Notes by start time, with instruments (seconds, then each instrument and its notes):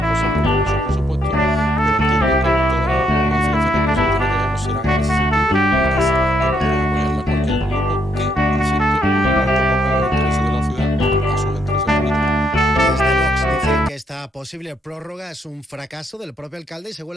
Already playing: fingered electric bass A1
0.02 muted trumpet E4
0.21 clean electric guitar A3 D4 F#4
0.35 fingered electric bass D2
0.44 fingered electric bass G1, clean electric guitar B3 D4 G4, muted trumpet D4
0.65 fingered electric bass G1, clean electric guitar B3 D4 G4
0.76 clean electric guitar D4 G4
0.89 fingered electric bass C#2
1.22 clean electric guitar D4 G4
1.33 fingered electric bass D2, clean electric guitar F#3 A3 D4 F#4, muted trumpet D4
1.43 clean electric guitar A3 D4 F#4
1.57 muted trumpet D4
1.65 clean electric guitar A3 D4 F#4
1.78 muted trumpet A4
1.98 fingered electric bass D2, clean electric guitar F#3 A3 D4 F#4, muted trumpet A4
2.20 fingered electric bass C2, clean electric guitar C4 E4 G4, muted trumpet G4, muted clean electric guitar stroke
2.31 fingered electric bass C2
2.42 clean electric guitar E3 C4 E4 G4, muted trumpet E4
2.55 clean electric guitar C4 E4 G4
2.87 clean electric guitar E3 C4 E4 G4, muted trumpet F#4
3.08 fingered electric bass D2, clean electric guitar F#3 A3 D4 F#4
3.20 clean electric guitar A3 D4 F#4
3.31 muted trumpet F#4
3.44 clean electric guitar A3 D4
3.54 muted trumpet E4
3.74 fingered electric bass D2, clean electric guitar F#3 A3 D4 F#4
3.87 muted trumpet D4
3.95 fingered electric bass G1, clean electric guitar B3 D4 G4, muted trumpet E4
4.08 fingered electric bass G1
4.17 clean electric guitar B3 D4 G4, muted trumpet D4
4.30 clean electric guitar D4 G4
4.62 clean electric guitar B3 G4, muted clean electric guitar stroke
4.83 fingered electric bass D2, clean electric guitar F#3 A3 D4 F#4
4.87 muted trumpet F#4
4.96 clean electric guitar A3 D4 F#4
5.10 muted trumpet F#4
5.17 clean electric guitar A3 D4 F#4
5.32 muted trumpet A4
5.49 fingered electric bass G2, clean electric guitar F#3 F#4, muted clean electric guitar stroke
5.54 muted trumpet G4
5.71 fingered electric bass C2, clean electric guitar E3 C4 E4, muted clean electric guitar stroke
5.84 fingered electric bass C2
5.93 clean electric guitar E3 C4 E4 G4
5.98 muted trumpet E4
6.06 clean electric guitar C4 E4 G4
6.39 clean electric guitar E3 C4 E4 G4
6.53 muted trumpet F#4
6.60 fingered electric bass D2, clean electric guitar F#3 A3, muted clean electric guitar stroke
6.71 clean electric guitar A3 D4 F#4
6.94 clean electric guitar A3 D4 F#4
7.27 fingered electric bass D2, clean electric guitar F#3 A3 D4 F#4
7.47 fingered electric bass G1, clean electric guitar B3 D4, muted clean electric guitar stroke
7.61 fingered electric bass G1
7.70 clean electric guitar B3 D4 G4
7.81 clean electric guitar D4 G4
8.14 clean electric guitar B3 D4 G4
8.36 fingered electric bass D2, clean electric guitar A3 D4 F#4, muted trumpet F#4
8.47 clean electric guitar D4 F#4
8.58 muted trumpet F#4
8.69 clean electric guitar D4 F#4
8.80 muted trumpet A4
9.02 fingered electric bass G2, clean electric guitar A3 D4 F#4, muted trumpet G4
9.24 fingered electric bass C2, clean electric guitar E3 C4 E4 G4
9.36 fingered electric bass C2
9.46 clean electric guitar C4 E4 G4, muted trumpet G4
9.57 clean electric guitar C4 E4 G4
9.89 clean electric guitar E3 C4 E4 G4
10.02 muted trumpet F#4
10.11 fingered electric bass D2, clean electric guitar A3 D4 F#4
10.23 clean electric guitar D4 F#4
10.46 clean electric guitar D4 F#4
10.78 fingered electric bass D2, clean electric guitar A3 D4 F#4
10.99 fingered electric bass G1, clean electric guitar B3 D4 G4
11.12 fingered electric bass G1
11.21 clean electric guitar B3 D4 G4
11.33 clean electric guitar D4 G4
11.66 clean electric guitar D4 G4, muted clean electric guitar stroke
11.87 fingered electric bass D2, clean electric guitar F#3 A3 D4 F#4, muted trumpet D4
11.99 clean electric guitar A3 D4 F#4
12.10 muted trumpet D4
12.20 clean electric guitar A3 D4 F#4
12.53 fingered electric bass D2, clean electric guitar A3 D4 F#4, muted trumpet A4
12.74 fingered electric bass C2, clean electric guitar E3 C4 E4 G4
12.79 muted trumpet A4
12.87 fingered electric bass C2
12.96 clean electric guitar E3 C4 E4 G4, muted trumpet G4
13.07 clean electric guitar C4 G4, muted clean electric guitar stroke
13.40 clean electric guitar E3 C4 E4 G4
13.45 muted trumpet F#4
13.62 fingered electric bass D2, clean electric guitar F#3 A3 D4 A4
13.67 muted trumpet E4
13.73 clean electric guitar A3 A4, muted clean electric guitar stroke